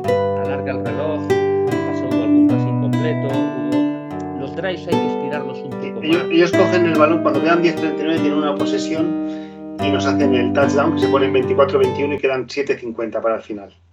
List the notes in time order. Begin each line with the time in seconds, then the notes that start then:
Already playing: D3
0.04 G2
0.08 B4
0.45 D4
0.86 D3 D4
1.30 G4
1.67 D3
1.71 E4
2.11 D4
2.49 B2 B3
2.93 E4
3.29 D3
3.33 D4
3.72 D4
4.10 F#2
4.92 G3 B3 A4
5.33 B3
5.71 G3
6.13 G4
6.53 A2 E4
6.95 D#4
7.34 D#3 G3
7.77 G4
8.17 G3 D4
8.59 D#4
8.98 D#3
9.79 G2 D4
10.21 B3
10.62 D3 B3
11.02 G4
11.43 G2
11.84 A4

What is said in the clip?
alarga el reloj, pasó hubo algún pase incompleto, hubo los drives hay que estirarlos un poco más. Ellos cogen el balón cuando quedan 10-39, tienen una posesión y nos hacen el touchdown que se ponen 24-21 y quedan 7-50 para el final.